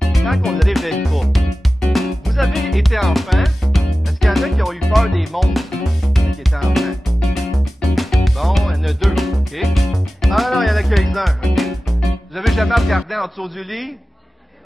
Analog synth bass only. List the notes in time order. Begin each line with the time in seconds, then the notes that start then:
0.02 D#2
0.15 F#2
0.31 F#2
0.62 C#2
1.05 D#2
1.22 C#2
1.35 D#2
1.82 C#2
2.12 A#1
2.26 A#1
2.56 C#2
2.72 C#2
3.02 D#2
3.16 F#2
3.32 F#2
3.62 C#2
3.76 D#2
4.23 C#2
4.36 C#2
4.52 C#2
4.82 D#2
4.96 F#2
5.12 F#2
5.42 C#2
5.86 D#2
6.03 C#2
6.16 D#2
6.63 C#2
6.93 A#1
7.06 A#1
7.36 C#2
7.53 C#2
7.83 D#2
7.96 F#2
8.14 F#2
8.43 C#2
8.57 D#2
9.04 C#2
9.17 C#2
9.33 C#2
9.63 D#2
9.77 F#2
9.93 F#2
10.24 C#2
10.66 D#2
10.84 C#2
10.97 D#2
11.43 C#2
11.73 A#1
11.87 A#1
12.47 D#2
12.77 D#2